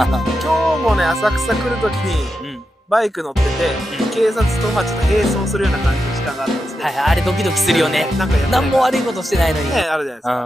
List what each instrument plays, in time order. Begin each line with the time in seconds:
Already playing: tonewheel organ C4 E4 G4 C5, harmonica C5
0.06 fingered electric bass C2, distorted electric guitar C3 G3, kick
0.25 fingered electric bass D#2, distorted electric guitar D#3 A#3 D#4, tonewheel organ A#3 D#4 A#4 D#5, snare, open hi-hat
0.88 fingered electric bass C3, distorted electric guitar C4 G4 C5, tonewheel organ C4 E4 G4 C5, kick, open hi-hat
1.31 kick
1.49 fingered electric bass C2, distorted electric guitar C3 G3 C4, snare, open hi-hat
1.92 fingered electric bass G2, distorted electric guitar G3 D4 G4
2.13 kick, crash
3.36 fingered electric bass C2, distorted electric guitar C3 G3 C4, tonewheel organ C4 E4 G4 C5, kick, crash
3.78 muted distorted electric guitar stroke, muted fingered electric bass stroke, open hi-hat
3.99 snare, open hi-hat
4.40 fingered electric bass A#1, distorted electric guitar A#2 F3 A#3, tonewheel organ A#3 F4 A#4 F5, kick, open hi-hat
4.61 open hi-hat
5.01 fingered electric bass D#2, distorted electric guitar D#3 A#3 D#4, tonewheel organ E4 G4 C5 E5, kick, open hi-hat
5.21 fingered electric bass C2, distorted electric guitar C3 G3, snare, open hi-hat
5.63 fingered electric bass C2, distorted electric guitar C3 G3 C4, kick, open hi-hat
5.83 fingered electric bass A#1, distorted electric guitar A#2 F3 A#3, kick, open hi-hat
6.27 open hi-hat
6.46 snare, open hi-hat
6.88 open hi-hat
7.06 fingered electric bass G2, distorted electric guitar G3 D4 G4, tonewheel organ D4 G4 D5 G5, kick, open hi-hat
7.50 open hi-hat
7.68 fingered electric bass C3, distorted electric guitar C4 G4 C5, tonewheel organ E4 G4 C5 E5, snare, open hi-hat
8.10 fingered electric bass C2, distorted electric guitar C3 G3, open hi-hat
8.29 fingered electric bass F1, distorted electric guitar F2 C3 F3, tonewheel organ C4 F4 C5 F5, kick, open hi-hat
8.72 muted distorted electric guitar stroke, muted fingered electric bass stroke, open hi-hat
8.92 snare, open hi-hat
9.34 fingered electric bass D#2, distorted electric guitar D#3 A#3 D#4, tonewheel organ A#3 D#4 A#4 D#5, kick, open hi-hat
9.55 open hi-hat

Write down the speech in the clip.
あ今日もね、浅草来るときにうん。バイク乗ってて、うん。警察とまあちょっと並走するような感じの時間があったんですね。はいはい、あれドキドキするよね。。なんかやってない何も悪いことしてないのに。ね、あるじゃないですか。